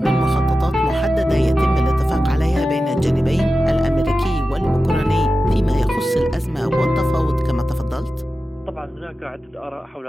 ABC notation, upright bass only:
X:1
M:4/4
L:1/16
Q:"Swing 16ths" 1/4=72
K:C
V:1 name="Upright bass" clef=bass
C,,3 B,,,3 C,,4 C,,2 z2 F,,,2- | F,,,3 G,,,3 F,,,2 G,,,2 G,,,2 z E,,, B,,,2 | C,,16 |]